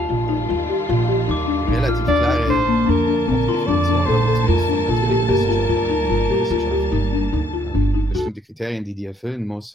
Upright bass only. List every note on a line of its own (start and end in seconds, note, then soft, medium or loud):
0.10 0.45 A#1 medium
0.50 0.67 D#2 medium
0.89 1.24 A#1 medium
1.29 1.64 D#2 medium
1.68 2.04 A#1 medium
2.08 2.48 D#2 medium
2.48 2.84 A#1 medium
2.88 3.24 F2 medium
3.28 3.46 A#1 medium
3.68 4.04 F2 medium
4.08 4.44 A#1 medium
4.48 4.84 F2 medium
4.88 5.30 A#1 medium
5.28 5.65 G1 medium
5.69 6.05 D2 medium
6.09 6.28 G1 medium
6.50 6.87 D2 medium
6.92 7.28 G1 medium
7.33 7.70 D2 medium
7.75 8.11 G1 medium
8.15 8.29 D2 medium